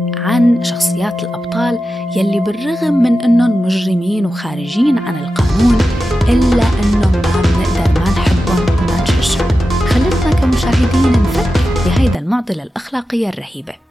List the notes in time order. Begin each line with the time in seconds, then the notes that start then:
Already playing: F3 F4 C5 E5
4.57 swell
5.39 F3 F4, kick, closed hi-hat, crash, impact
5.49 F1 G4, closed hi-hat
5.59 F1 G4, open hi-hat, high bongo
5.70 F1 F4, closed hi-hat
5.80 kick, snare, closed hi-hat, high bongo
5.85 F5
5.90 F1 C5, closed hi-hat
6.00 F1 F4, open hi-hat, high bongo
6.11 F1 G#4, closed hi-hat
6.21 E4, kick, closed hi-hat
6.31 F1 E4, closed hi-hat, high bongo
6.42 F1 F4, open hi-hat
6.52 F1 F5, closed hi-hat, high bongo
6.62 F4, kick, snare, closed hi-hat
6.72 F1 G4, closed hi-hat, high bongo
6.83 F1 G4, open hi-hat
6.93 F1 F4, closed hi-hat
7.03 kick, closed hi-hat, high bongo
7.13 F2 C5, closed hi-hat
7.24 F1 F4, open hi-hat, high bongo
7.34 F1 G#4, closed hi-hat
7.44 E4, kick, snare, closed hi-hat, high bongo
7.55 F1 E4, closed hi-hat
7.65 F1 F4, open hi-hat
7.75 F1 F5, closed hi-hat, high bongo
7.85 F4, kick, closed hi-hat
7.96 G1 G4, closed hi-hat, high bongo
8.06 F1 G4, open hi-hat
8.16 F1 F4, closed hi-hat, high bongo
8.27 kick, snare, closed hi-hat
8.37 F1 C5, closed hi-hat
8.47 F1 F4, open hi-hat, high bongo
8.57 F1 G#4, closed hi-hat
8.68 E4, kick, closed hi-hat, high bongo
8.78 F1 E4, closed hi-hat
8.88 F1 F4, open hi-hat, high bongo
8.98 F1 F5, closed hi-hat
9.09 F4, kick, snare, closed hi-hat
9.19 F1 G4, closed hi-hat, high bongo
9.29 F1 G4, open hi-hat
9.40 F1 F4, closed hi-hat, high bongo
9.50 kick, closed hi-hat
9.60 F1 C5, closed hi-hat, high bongo
9.70 F1 F4, open hi-hat
9.81 F1 G#4, closed hi-hat
9.91 E4, kick, snare, closed hi-hat, high bongo
10.01 F1 E4, closed hi-hat
10.11 F1 F4, open hi-hat, high bongo
10.22 F1 F5, closed hi-hat
10.32 F4, kick, closed hi-hat, high bongo
10.42 F2 G4, closed hi-hat
10.53 F1 G4, open hi-hat
10.63 F1 F4, closed hi-hat, high bongo
10.73 kick, snare, closed hi-hat
10.83 F1 C5, closed hi-hat, high bongo
10.94 F1 F4, open hi-hat
11.04 F1 G#4, closed hi-hat, high bongo
11.14 E4, kick, closed hi-hat
11.24 G1 E4, closed hi-hat
11.35 F1 F5, open hi-hat, high bongo
11.45 F1 E4, closed hi-hat
11.55 G4, kick, snare, closed hi-hat, high bongo
11.66 F1 G#4, closed hi-hat
11.76 F1 G#4, open hi-hat, high bongo
11.86 F1, closed hi-hat
11.96 kick, closed hi-hat
12.07 F1 C5, closed hi-hat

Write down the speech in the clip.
عن شخصيات الأبطال يلي بالرغم من أنهم مجرمين وخارجين عن القانون إلا أنهم ما بنقدر ما نحبهم وما نشجعهم. خلتنا كمشاهدين نفكر بهيدا المعضلة الأخلاقية الرهيبة.